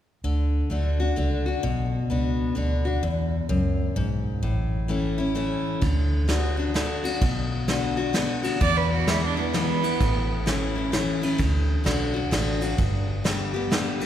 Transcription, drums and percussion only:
5.82 kick, ride
6.29 snare, ride
6.75 snare, ride
7.05 ride
7.21 kick, ride
7.68 snare, ride
8.14 snare, ride
8.44 ride
8.61 kick, ride
9.08 snare, ride
9.54 snare, ride
9.84 ride
10.01 kick, ride
10.47 snare, ride
10.93 snare, ride
11.23 ride
11.39 kick, ride
11.86 snare, ride
12.32 snare, ride
12.62 ride
12.79 kick, ride
13.25 snare, ride
13.72 snare, ride
14.01 ride

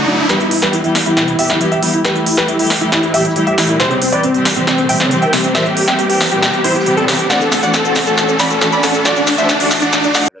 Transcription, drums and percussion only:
0.29 snare, closed hi-hat
0.40 closed hi-hat
0.51 open hi-hat
0.62 snare, closed hi-hat
0.73 closed hi-hat
0.84 closed hi-hat
0.95 snare, open hi-hat
1.06 closed hi-hat
1.17 snare, closed hi-hat
1.28 closed hi-hat
1.39 open hi-hat
1.50 snare, closed hi-hat
1.61 closed hi-hat
1.72 closed hi-hat
1.83 open hi-hat
1.94 closed hi-hat
2.05 snare, closed hi-hat
2.15 closed hi-hat
2.26 open hi-hat
2.37 snare
2.48 closed hi-hat
2.59 open hi-hat
2.70 snare, open hi-hat
2.81 closed hi-hat
2.92 snare, closed hi-hat
3.03 closed hi-hat
3.14 open hi-hat
3.25 closed hi-hat
3.36 closed hi-hat
3.47 closed hi-hat
3.58 snare, open hi-hat
3.69 closed hi-hat
3.80 snare, closed hi-hat
3.91 closed hi-hat
4.02 open hi-hat
4.13 closed hi-hat
4.23 closed hi-hat
4.34 closed hi-hat
4.45 snare, open hi-hat
4.56 closed hi-hat
4.67 snare, closed hi-hat
4.78 closed hi-hat
4.89 open hi-hat
5.00 snare
5.11 closed hi-hat
5.22 closed hi-hat
5.33 snare, open hi-hat
5.44 closed hi-hat
5.55 snare, closed hi-hat
5.66 closed hi-hat
5.77 open hi-hat
5.88 snare
5.99 closed hi-hat
6.10 open hi-hat
6.21 snare, open hi-hat
6.32 closed hi-hat
6.42 snare, closed hi-hat
6.53 closed hi-hat
6.64 open hi-hat
6.75 closed hi-hat
6.86 closed hi-hat
6.97 closed hi-hat
7.08 snare, open hi-hat
7.19 closed hi-hat
7.30 snare, closed hi-hat, shaker
7.41 closed hi-hat, shaker
7.52 snare, open hi-hat, shaker
7.63 closed hi-hat, shaker
7.74 snare, closed hi-hat, shaker
7.85 closed hi-hat, shaker
7.96 snare, open hi-hat, shaker
8.07 closed hi-hat, shaker
8.18 snare, closed hi-hat, shaker
8.29 closed hi-hat, shaker
8.40 snare, open hi-hat, shaker
8.50 closed hi-hat, shaker
8.61 snare, closed hi-hat, shaker
8.72 closed hi-hat, shaker
8.83 snare, open hi-hat, shaker
8.94 closed hi-hat, shaker
9.05 snare, closed hi-hat, shaker
9.16 closed hi-hat, shaker
9.27 snare, open hi-hat, shaker
9.38 closed hi-hat, shaker
9.49 snare, closed hi-hat, shaker
9.60 open hi-hat, shaker
9.71 snare, open hi-hat, shaker
9.82 closed hi-hat, shaker
9.93 snare, closed hi-hat, shaker
10.04 closed hi-hat, shaker
10.15 snare, open hi-hat, shaker

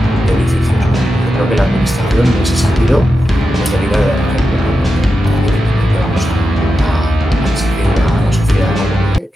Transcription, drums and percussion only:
0.04 floor tom, mid tom
0.16 floor tom
0.28 kick, floor tom
0.69 mid tom
0.81 floor tom
0.94 snare
1.14 mid tom
1.34 floor tom
1.58 kick, floor tom
1.99 floor tom
2.11 kick
2.24 snare
2.64 floor tom, mid tom
2.76 kick, floor tom
2.88 kick, floor tom
3.29 kick, mid tom
3.41 floor tom
3.54 snare
3.74 mid tom
3.94 kick, floor tom
4.17 floor tom
4.38 kick
4.58 floor tom
4.84 snare
5.04 kick
5.24 floor tom, mid tom
5.36 floor tom
5.48 kick, floor tom
5.90 mid tom
6.02 floor tom
6.16 snare
6.36 mid tom
6.56 floor tom
6.79 kick, floor tom
7.21 floor tom
7.32 kick
7.45 snare
7.85 floor tom, mid tom
7.96 kick, floor tom
8.08 kick, floor tom
8.50 kick, mid tom
8.62 floor tom
8.76 snare
8.94 floor tom
9.15 kick, floor tom

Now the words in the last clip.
de edificios. ¿no? Y yo creo que la administración en ese sentido pues debiera de dar ejemplo, ¿no? porque difícilmente vamos a, exigir a la sociedad algo que,